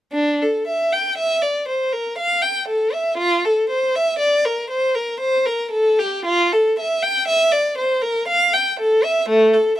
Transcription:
0.12 0.39 D4 medium
0.42 0.67 A4 medium
0.67 0.92 E5 medium
0.93 1.18 G5 medium
1.18 1.42 E5 medium
1.42 1.68 D5 medium
1.68 1.93 C5 medium
1.92 2.18 A#4 medium
2.18 2.43 F5 medium
2.42 2.68 G5 medium
2.68 2.93 A4 medium
2.93 3.18 E5 medium
3.18 3.43 F4 medium
3.45 3.69 A4 medium
3.69 3.94 C5 medium
3.95 4.20 E5 medium
4.19 4.43 D5 medium
4.45 4.70 A#4 medium
4.70 4.94 C5 medium
4.95 5.19 A#4 medium
5.20 5.44 C5 medium
5.46 5.71 A#4 medium
5.71 5.97 A4 medium
5.99 6.25 G4 medium
6.25 6.51 F4 medium
6.53 6.77 A4 medium
6.79 7.03 E5 medium
7.03 7.27 G5 medium
7.28 7.52 E5 medium
7.52 7.77 D5 medium
7.78 8.02 C5 medium
8.02 8.27 A#4 medium
8.28 8.52 F5 medium
8.53 8.77 G5 medium
8.79 9.02 A4 medium
9.03 9.27 E5 medium
9.29 9.51 A3 medium
9.54 9.76 A4 medium

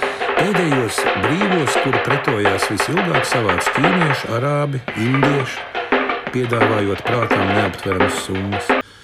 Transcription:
0.02 kick loud
0.02 snare medium
0.02 closed hi-hat medium
0.12 closed hi-hat soft
0.20 snare soft
0.20 closed hi-hat medium
0.29 snare soft
0.37 kick loud
0.37 snare loud
0.37 closed hi-hat medium
0.37 closed hi-hat loud
0.54 snare soft
0.54 snare medium
0.54 closed hi-hat medium
0.71 kick loud
0.71 snare medium
0.71 closed hi-hat medium
0.71 closed hi-hat loud
0.89 closed hi-hat medium
0.98 snare medium
1.06 kick loud
1.06 snare loud
1.06 closed hi-hat loud
1.06 closed hi-hat medium
1.15 snare soft
1.24 snare medium
1.24 closed hi-hat medium
1.24 open hi-hat medium
1.41 kick medium
1.41 snare medium
1.41 closed hi-hat medium
1.50 snare medium
1.58 closed hi-hat medium
1.67 snare medium
1.75 kick loud
1.75 snare loud
1.75 closed hi-hat medium
1.93 snare medium
1.93 closed hi-hat medium
2.10 kick loud
2.10 snare medium
2.10 closed hi-hat medium
2.28 snare medium
2.28 closed hi-hat medium
2.28 shaker medium
2.45 kick loud
2.45 snare medium
2.45 snare loud
2.45 closed hi-hat medium
2.45 shaker soft
2.54 snare soft
2.54 shaker soft
2.62 snare medium
2.62 closed hi-hat medium
2.62 shaker medium
2.80 kick loud
2.80 snare medium
2.80 closed hi-hat medium
2.88 closed hi-hat soft
2.97 snare medium
2.97 snare soft
2.97 closed hi-hat medium
2.97 shaker medium
3.14 kick loud
3.14 snare loud
3.14 snare medium
3.14 closed hi-hat medium
3.31 snare soft
3.31 snare medium
3.31 closed hi-hat medium
3.31 shaker medium
3.49 kick loud
3.49 snare medium
3.49 closed hi-hat medium
3.58 snare medium
3.66 snare loud
3.66 closed hi-hat medium
3.66 shaker medium
3.75 snare medium
3.84 kick loud
3.84 snare loud
3.84 closed hi-hat medium
3.84 shaker soft
3.93 snare soft
3.93 snare medium
3.93 shaker soft
4.01 snare loud
4.01 closed hi-hat medium
4.01 open hi-hat medium
4.01 shaker medium
4.10 snare medium
4.88 kick loud
4.88 closed hi-hat medium
4.88 crash loud
5.05 closed hi-hat loud
5.05 closed hi-hat medium
5.05 shaker medium
5.14 cross-stick soft
5.23 snare loud
5.23 closed hi-hat loud
5.23 closed hi-hat medium
5.23 shaker soft
5.32 snare soft
5.32 shaker soft
5.39 kick loud
5.39 cross-stick soft
5.39 closed hi-hat medium
5.39 closed hi-hat loud
5.39 shaker medium
5.57 closed hi-hat medium
5.66 closed hi-hat soft
5.75 snare soft
5.75 closed hi-hat loud
5.75 closed hi-hat medium
5.75 shaker medium
5.92 snare loud
5.92 closed hi-hat medium
6.01 cross-stick soft
6.09 cross-stick medium
6.09 snare medium
6.09 closed hi-hat medium
6.09 closed hi-hat loud
6.09 shaker medium
6.27 kick loud
6.27 closed hi-hat medium
6.44 closed hi-hat medium
6.44 closed hi-hat loud
6.44 shaker medium
6.53 cross-stick soft
6.61 snare loud
6.61 closed hi-hat medium
6.61 shaker soft
6.70 snare soft
6.70 shaker soft
6.79 kick loud
6.79 closed hi-hat medium
6.79 open hi-hat medium
6.79 shaker medium
6.95 closed hi-hat medium
7.05 snare medium
7.13 kick loud
7.13 closed hi-hat medium
7.13 closed hi-hat loud
7.13 shaker medium
7.22 cross-stick medium
7.31 snare loud
7.31 closed hi-hat medium
7.40 kick medium
7.40 snare loud
7.40 closed hi-hat medium
7.47 snare loud
7.47 closed hi-hat medium
7.47 closed hi-hat loud
7.47 shaker medium
7.57 snare loud
7.57 closed hi-hat medium
7.65 kick loud
7.65 closed hi-hat medium
7.83 closed hi-hat medium
7.83 shaker medium
7.92 cross-stick soft
8.00 snare loud
8.00 closed hi-hat medium
8.00 shaker soft
8.09 snare soft
8.09 shaker soft
8.18 kick loud
8.18 cross-stick soft
8.18 closed hi-hat medium
8.18 shaker medium
8.35 closed hi-hat medium
8.44 closed hi-hat soft
8.52 snare soft
8.52 closed hi-hat loud
8.52 closed hi-hat medium
8.52 shaker medium
8.69 snare loud
8.69 closed hi-hat medium

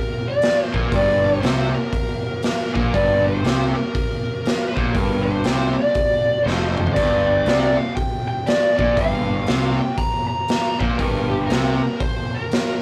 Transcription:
0.00 0.28 A#4 medium
0.28 0.73 D5 medium
0.42 snare loud
0.42 open hi-hat soft
0.74 0.91 A#1 medium
0.74 0.92 A#2 medium
0.74 0.93 A#4 medium
0.74 kick medium
0.92 1.39 G1 medium
0.92 1.42 G2 medium
0.92 1.27 D5 medium
0.92 kick medium
0.92 open hi-hat soft
1.25 1.74 C5 medium
1.41 1.73 C2 medium
1.41 1.73 C3 medium
1.41 snare loud
1.41 open hi-hat medium
1.74 2.74 A#4 medium
1.93 kick loud
1.93 open hi-hat soft
2.42 snare loud
2.42 open hi-hat medium
2.75 2.93 A#1 medium
2.75 2.93 A#2 medium
2.75 2.92 A#4 medium
2.75 kick medium
2.94 3.41 G1 medium
2.94 3.44 G2 medium
2.94 3.27 D5 medium
2.94 kick medium
2.94 open hi-hat medium
3.25 3.74 C5 medium
3.44 3.73 C2 medium
3.44 3.75 C3 medium
3.44 snare loud
3.44 open hi-hat soft
3.75 4.64 A#4 medium
3.95 kick loud
3.95 open hi-hat soft
4.45 snare loud
4.45 open hi-hat soft
4.68 4.74 B4 medium
4.75 4.93 A#1 medium
4.75 4.95 A#2 medium
4.75 4.92 C5 medium
4.75 kick medium
4.92 5.41 G1 medium
4.92 5.45 G2 medium
4.92 5.22 A#4 medium
4.92 kick loud
4.92 open hi-hat medium
5.23 5.71 C5 medium
5.44 5.75 C2 medium
5.44 5.76 C3 medium
5.44 snare loud
5.44 open hi-hat medium
5.74 6.43 D5 medium
5.95 kick loud
5.95 open hi-hat medium
6.44 6.92 F1 medium
6.44 6.96 F2 medium
6.44 6.75 C5 medium
6.44 snare medium
6.76 6.93 C5 medium
6.76 mid tom medium
6.87 floor tom medium
6.93 7.43 G1 medium
6.93 7.73 D5 medium
6.93 kick medium
6.93 open hi-hat soft
6.93 crash medium
6.97 7.46 G2 medium
7.46 7.76 C2 medium
7.46 7.78 C3 medium
7.46 snare loud
7.46 open hi-hat soft
7.77 7.96 F5 medium
7.96 8.27 G5 medium
7.96 kick loud
7.96 open hi-hat soft
8.28 8.47 G5 medium
8.47 8.76 D5 loud
8.47 snare loud
8.47 open hi-hat soft
8.77 8.96 A#1 medium
8.77 8.97 A#2 medium
8.77 8.95 D5 medium
8.77 kick loud
8.96 9.44 G1 medium
8.96 9.47 G2 medium
8.96 9.79 F5 loud
8.96 kick loud
8.96 open hi-hat medium
9.46 9.78 C2 medium
9.46 9.79 C3 medium
9.46 snare loud
9.46 open hi-hat medium
9.79 9.98 G5 medium
9.98 10.26 A#5 loud
9.98 kick loud
9.98 open hi-hat soft
10.27 10.81 A#5 medium
10.48 snare loud
10.48 open hi-hat medium
10.79 10.98 A#1 medium
10.79 10.98 A#2 medium
10.79 10.99 C5 medium
10.79 kick medium
10.97 11.46 G1 medium
10.97 11.49 G2 loud
10.97 11.29 A#4 loud
10.97 kick loud
10.97 open hi-hat medium
11.29 11.35 G4 medium
11.47 11.80 C2 medium
11.47 11.81 C3 loud
11.47 12.00 A#4 medium
11.47 open hi-hat medium
11.52 snare loud
12.00 12.33 C5 medium
12.00 kick loud
12.00 open hi-hat soft
12.34 12.81 A#4 medium
12.51 snare loud
12.51 open hi-hat soft

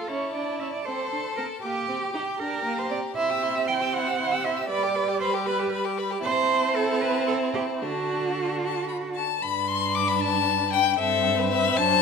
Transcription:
0.00 0.10 F4 medium
0.08 0.34 C#4 medium
0.08 0.85 E4 soft
0.08 0.34 C#5 medium
0.08 0.84 A5 soft
0.34 0.60 D4 medium
0.34 0.61 D5 medium
0.60 0.68 C#4 medium
0.60 0.73 E5 medium
0.73 0.87 D5 medium
0.86 1.11 C4 medium
0.86 1.61 A4 medium
0.86 1.36 C5 medium
0.86 1.64 A5 medium
1.12 1.20 D4 medium
1.37 1.45 C4 medium
1.37 1.45 A#4 medium
1.63 1.88 A#3 medium
1.63 2.38 G4 medium
1.63 2.13 G4 medium
1.63 2.39 D6 soft
1.88 1.96 C4 medium
2.14 2.22 D#4 medium
2.14 2.41 G4 medium
2.39 2.64 D4 medium
2.39 3.15 G4 medium
2.39 2.80 A#4 medium
2.39 3.15 A#5 medium
2.65 2.90 A#3 medium
2.79 2.90 C5 medium
2.90 2.98 C4 medium
2.90 2.99 D5 medium
3.16 4.66 C4 medium
3.16 3.32 E4 medium
3.16 3.69 E5 loud
3.16 3.32 C6 medium
3.30 3.44 G4 medium
3.30 3.44 E6 medium
3.43 3.57 E4 medium
3.43 3.57 C6 medium
3.55 3.68 G4 soft
3.55 3.67 E6 medium
3.68 3.82 E4 medium
3.68 3.95 G5 medium
3.68 3.83 C6 medium
3.81 3.95 G4 medium
3.81 3.95 E6 medium
3.93 4.09 E4 medium
3.93 4.46 F#5 loud
3.93 4.08 C6 medium
4.07 4.19 G4 medium
4.07 4.18 E6 medium
4.19 4.34 E4 medium
4.19 4.33 C6 medium
4.32 4.47 G4 medium
4.32 4.46 E6 medium
4.44 4.60 E4 medium
4.44 4.69 E5 medium
4.44 4.58 C6 medium
4.57 4.69 G4 medium
4.57 4.69 E6 medium
4.70 6.21 G3 medium
4.70 4.84 B4 medium
4.70 5.20 D5 loud
4.70 4.84 B5 medium
4.82 4.97 G4 medium
4.82 4.97 D6 medium
4.95 5.10 B4 medium
4.95 5.10 B5 medium
5.08 5.20 G4 medium
5.08 5.21 D6 medium
5.21 5.35 B4 medium
5.21 5.29 C5 medium
5.21 5.36 B5 medium
5.34 5.48 G4 medium
5.34 5.48 D6 medium
5.46 5.71 B4 medium
5.46 5.61 B4 medium
5.46 5.61 B5 medium
5.59 5.71 G4 medium
5.59 5.72 D6 medium
5.71 5.86 B4 medium
5.71 5.87 B5 medium
5.85 6.00 G4 medium
5.85 6.00 D6 medium
5.98 6.12 B4 medium
5.98 6.14 B5 medium
6.11 6.22 G4 medium
6.11 6.24 D6 medium
6.23 7.83 C4 medium
6.23 7.83 E4 medium
6.23 6.77 C5 loud
6.23 7.78 A5 medium
6.76 7.03 A4 loud
7.01 7.27 B4 medium
7.28 7.36 A4 medium
7.54 7.62 G4 medium
7.81 9.22 D3 medium
7.81 9.22 D4 medium
7.81 9.13 F#4 medium
7.81 8.56 A5 medium
8.62 8.87 A5 medium
8.89 8.97 B5 medium
9.16 9.44 A5 medium
9.42 10.96 G2 medium
9.42 10.96 D4 medium
9.42 10.95 B4 medium
9.42 9.70 B5 medium
9.68 9.97 C6 medium
9.95 10.10 D6 loud
10.08 10.23 B5 medium
10.21 10.73 A5 loud
10.73 10.98 G5 loud
10.99 11.76 G2 medium
10.99 11.79 C4 medium
10.99 11.40 A4 medium
10.99 11.50 E5 loud
11.39 11.78 B4 medium
11.50 11.78 E5 loud
11.77 12.02 F#2 medium
11.77 12.02 D4 medium
11.77 12.02 C5 medium
11.77 12.02 A5 loud

